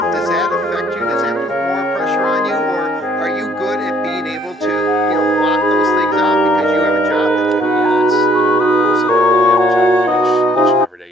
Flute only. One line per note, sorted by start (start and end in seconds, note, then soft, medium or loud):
0.02 0.25 G#5 medium
0.26 0.50 C6 medium
0.50 0.56 C#6 medium
0.75 0.81 D#6 medium
0.99 1.27 F6 medium
1.49 1.75 F5 medium
1.74 1.97 G5 medium
1.98 2.25 G#5 medium
2.24 2.48 C6 medium
2.49 2.74 G5 medium
2.75 3.00 G#5 medium
3.01 3.35 G5 medium
3.54 4.30 G#5 soft
4.61 4.67 D#5 medium
4.87 5.14 F#5 medium
5.12 5.36 G#5 medium
5.36 5.63 A#5 medium
5.62 6.13 B5 medium
6.12 6.63 A#5 loud
6.62 7.36 D#5 medium
7.60 7.86 F#5 medium
7.85 8.11 A#5 loud
8.10 8.34 B5 medium
8.34 8.61 C#6 medium
8.60 9.10 D#6 loud
9.08 9.59 C#6 loud
9.58 10.32 F#5 loud
10.55 10.86 G#5 loud